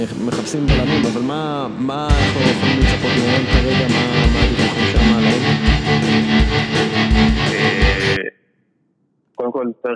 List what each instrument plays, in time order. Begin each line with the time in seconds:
0.32 snare, open hi-hat
0.68 overdriven electric guitar D2 A2 D3, kick, open hi-hat
0.85 overdriven electric guitar D2 A2 D3
1.04 snare, open hi-hat
2.09 overdriven electric guitar G2 D3 G3 B3 D4 G4, kick, crash
2.28 overdriven electric guitar G3 B3 D4 G4, crash
2.46 overdriven electric guitar G2 D3 G3 B3 D4, snare, crash
2.50 overdriven electric guitar G4
2.63 overdriven electric guitar B3 D4 G4, crash
2.68 overdriven electric guitar G3
2.82 overdriven electric guitar G3 B3, kick, crash
2.86 overdriven electric guitar D4 G4
2.99 overdriven electric guitar G2 D3 G3 B3 D4 G4, snare, crash
3.17 overdriven electric guitar G3 B3 D4, snare, crash
3.21 overdriven electric guitar G4
3.35 overdriven electric guitar G3 B3 D4 G4, crash
3.53 overdriven electric guitar G2 D3 G3 B3 D4, kick, crash
3.57 overdriven electric guitar G4
3.71 overdriven electric guitar G3 B3 D4 G4, crash
3.89 overdriven electric guitar G2 D3 G3 B3 D4 G4, snare, crash
4.07 overdriven electric guitar G3 B3 D4 G4, crash
4.24 overdriven electric guitar G3 B3, kick, crash
4.28 overdriven electric guitar D4 G4
4.41 overdriven electric guitar G2 D3 G3 B3 D4 G4, kick, snare, crash
4.59 overdriven electric guitar G3 B3 D4, snare, crash
4.64 overdriven electric guitar G4
4.78 overdriven electric guitar B3 D4 G4, snare, crash
4.83 overdriven electric guitar G3
4.96 overdriven electric guitar D2 A2 D3 A3 F#4, kick, crash
5.13 overdriven electric guitar A3 F#4, crash
5.18 overdriven electric guitar D3
5.30 overdriven electric guitar D2 A2 D3 A3, snare, crash
5.35 overdriven electric guitar F#4
5.49 overdriven electric guitar D3 A3 F#4, crash
5.66 overdriven electric guitar A2 D3, kick, crash
5.71 overdriven electric guitar A3 F#4
5.84 overdriven electric guitar D3 A3 F#4, snare, crash
5.89 overdriven electric guitar D2 A2
6.02 overdriven electric guitar A2 D3 A3 F#4, snare, crash
6.21 overdriven electric guitar D3 A3 F#4, snare, crash
6.38 overdriven electric guitar D2 A2 D3 A3, kick, crash
6.42 overdriven electric guitar F#4
6.56 overdriven electric guitar D3 A3 F#4, crash
6.74 overdriven electric guitar D2 A2 D3 A3, snare, crash
6.78 overdriven electric guitar F#4
6.93 overdriven electric guitar D3 A3 F#4, crash
7.11 overdriven electric guitar A2 D3 A3 F#4, kick, crash
7.28 overdriven electric guitar D2 A2 D3 A3 F#4, kick, snare, crash
7.46 overdriven electric guitar A2 D3 A3 F#4, snare, crash
7.63 overdriven electric guitar A3 F#4, snare, crash
7.68 overdriven electric guitar D3
7.81 overdriven electric guitar G2 D3 G3 B3 D4 G4, kick, crash
7.99 overdriven electric guitar G3 B3 D4 G4, tambourine, crash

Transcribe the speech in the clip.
מחפשים בלמים, אבל מה, מה אנחנו יכולים לצפות מהם כרגע, מה, מה הדיווחים שם עליהם? קודם כל